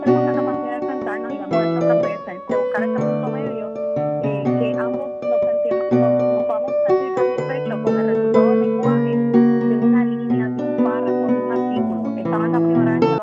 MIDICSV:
0, 0, Header, 1, 3, 480
1, 0, Start_track
1, 0, Tempo, 487805
1, 55, Time_signature, 3, 2, 24, 8
1, 12971, End_track
2, 0, Start_track
2, 0, Title_t, "Steel-string acoustic guitar"
2, 0, Program_c, 0, 25
2, 55, Note_on_c, 0, 47, 64
2, 63, Note_on_c, 0, 61, 64
2, 69, Note_on_c, 0, 62, 59
2, 76, Note_on_c, 0, 66, 71
2, 320, Note_off_c, 0, 62, 0
2, 331, Note_on_c, 0, 62, 61
2, 518, Note_off_c, 0, 47, 0
2, 793, Note_off_c, 0, 66, 0
2, 805, Note_on_c, 0, 66, 63
2, 1264, Note_off_c, 0, 61, 0
2, 1276, Note_on_c, 0, 61, 57
2, 1465, Note_off_c, 0, 61, 0
2, 1473, Note_off_c, 0, 62, 0
2, 1484, Note_on_c, 0, 52, 64
2, 1495, Note_off_c, 0, 66, 0
2, 1503, Note_on_c, 0, 76, 100
2, 1771, Note_off_c, 0, 76, 0
2, 1779, Note_on_c, 0, 74, 100
2, 1956, Note_off_c, 0, 52, 0
2, 1981, Note_off_c, 0, 74, 0
2, 1998, Note_on_c, 0, 73, 90
2, 2471, Note_on_c, 0, 71, 88
2, 2729, Note_on_c, 0, 57, 52
2, 2929, Note_on_c, 0, 50, 70
2, 2944, Note_off_c, 0, 71, 0
2, 2947, Note_off_c, 0, 73, 0
2, 2962, Note_on_c, 0, 74, 81
2, 3214, Note_on_c, 0, 69, 48
2, 3396, Note_off_c, 0, 50, 0
2, 3683, Note_off_c, 0, 74, 0
2, 3695, Note_on_c, 0, 74, 47
2, 3899, Note_on_c, 0, 50, 70
2, 4163, Note_off_c, 0, 50, 0
2, 4167, Note_on_c, 0, 49, 73
2, 4354, Note_off_c, 0, 69, 0
2, 4375, Note_off_c, 0, 49, 0
2, 4376, Note_off_c, 0, 57, 0
2, 4379, Note_on_c, 0, 47, 71
2, 4386, Note_on_c, 0, 66, 58
2, 4392, Note_off_c, 0, 74, 0
2, 4396, Note_on_c, 0, 74, 66
2, 4656, Note_off_c, 0, 74, 0
2, 4660, Note_on_c, 0, 74, 60
2, 4857, Note_off_c, 0, 47, 0
2, 5135, Note_off_c, 0, 74, 0
2, 5139, Note_on_c, 0, 74, 58
2, 5606, Note_off_c, 0, 66, 0
2, 5618, Note_on_c, 0, 66, 62
2, 5796, Note_off_c, 0, 66, 0
2, 5815, Note_on_c, 0, 47, 67
2, 5823, Note_on_c, 0, 66, 56
2, 5829, Note_off_c, 0, 74, 0
2, 5833, Note_on_c, 0, 74, 66
2, 6083, Note_off_c, 0, 74, 0
2, 6095, Note_on_c, 0, 74, 61
2, 6285, Note_off_c, 0, 47, 0
2, 6560, Note_off_c, 0, 74, 0
2, 6572, Note_on_c, 0, 74, 63
2, 6772, Note_off_c, 0, 66, 0
2, 6780, Note_off_c, 0, 74, 0
2, 6784, Note_on_c, 0, 66, 89
2, 7050, Note_off_c, 0, 66, 0
2, 7055, Note_on_c, 0, 71, 100
2, 7061, Note_on_c, 0, 66, 57
2, 7237, Note_off_c, 0, 66, 0
2, 7250, Note_off_c, 0, 71, 0
2, 7258, Note_on_c, 0, 50, 62
2, 7264, Note_on_c, 0, 71, 105
2, 7533, Note_on_c, 0, 57, 40
2, 7729, Note_off_c, 0, 57, 0
2, 7737, Note_off_c, 0, 71, 0
2, 7741, Note_on_c, 0, 57, 58
2, 7741, Note_on_c, 0, 69, 92
2, 8006, Note_off_c, 0, 57, 0
2, 8017, Note_on_c, 0, 57, 49
2, 8202, Note_off_c, 0, 69, 0
2, 8204, Note_off_c, 0, 57, 0
2, 8206, Note_on_c, 0, 71, 97
2, 8216, Note_on_c, 0, 57, 65
2, 8487, Note_off_c, 0, 57, 0
2, 8500, Note_on_c, 0, 57, 46
2, 8672, Note_off_c, 0, 50, 0
2, 8684, Note_off_c, 0, 71, 0
2, 8688, Note_on_c, 0, 70, 94
2, 8700, Note_on_c, 0, 49, 70
2, 8701, Note_off_c, 0, 57, 0
2, 8709, Note_on_c, 0, 58, 45
2, 8969, Note_off_c, 0, 58, 0
2, 8980, Note_on_c, 0, 58, 42
2, 9173, Note_off_c, 0, 58, 0
2, 9185, Note_on_c, 0, 58, 61
2, 9189, Note_on_c, 0, 66, 73
2, 9442, Note_off_c, 0, 58, 0
2, 9454, Note_on_c, 0, 58, 47
2, 9648, Note_off_c, 0, 58, 0
2, 9652, Note_off_c, 0, 70, 0
2, 9660, Note_on_c, 0, 58, 65
2, 10113, Note_off_c, 0, 58, 0
2, 10114, Note_off_c, 0, 49, 0
2, 10133, Note_on_c, 0, 47, 70
2, 10143, Note_off_c, 0, 66, 0
2, 10416, Note_on_c, 0, 62, 61
2, 10609, Note_on_c, 0, 59, 60
2, 10897, Note_on_c, 0, 66, 60
2, 11093, Note_off_c, 0, 59, 0
2, 11104, Note_on_c, 0, 59, 66
2, 11362, Note_off_c, 0, 66, 0
2, 11374, Note_on_c, 0, 66, 65
2, 11554, Note_off_c, 0, 66, 0
2, 11555, Note_off_c, 0, 59, 0
2, 11556, Note_off_c, 0, 62, 0
2, 11572, Note_on_c, 0, 45, 62
2, 11576, Note_off_c, 0, 47, 0
2, 11854, Note_on_c, 0, 61, 42
2, 12055, Note_on_c, 0, 52, 63
2, 12336, Note_on_c, 0, 64, 46
2, 12545, Note_on_c, 0, 47, 64
2, 12803, Note_off_c, 0, 47, 0
2, 12807, Note_on_c, 0, 49, 68
2, 12811, Note_on_c, 0, 69, 104
2, 12971, Note_off_c, 0, 45, 0
2, 12971, Note_off_c, 0, 49, 0
2, 12971, Note_off_c, 0, 52, 0
2, 12971, Note_off_c, 0, 61, 0
2, 12971, Note_off_c, 0, 64, 0
2, 12971, Note_off_c, 0, 69, 0
2, 12971, End_track
3, 0, Start_track
3, 0, Title_t, "Muted steel-string acoustic guitar strokes"
3, 530, Note_on_c, 9, 29, 59
3, 628, Note_off_c, 9, 29, 0
3, 996, Note_on_c, 9, 29, 74
3, 1095, Note_off_c, 9, 29, 0
3, 1965, Note_on_c, 9, 29, 61
3, 2064, Note_off_c, 9, 29, 0
3, 2453, Note_on_c, 9, 29, 78
3, 2551, Note_off_c, 9, 29, 0
3, 3408, Note_on_c, 9, 29, 65
3, 3506, Note_off_c, 9, 29, 0
3, 4856, Note_on_c, 9, 29, 69
3, 4954, Note_off_c, 9, 29, 0
3, 5335, Note_on_c, 9, 29, 81
3, 5434, Note_off_c, 9, 29, 0
3, 6293, Note_on_c, 9, 29, 67
3, 6391, Note_off_c, 9, 29, 0
3, 6772, Note_on_c, 9, 29, 68
3, 6870, Note_off_c, 9, 29, 0
3, 12971, End_track
0, 0, End_of_file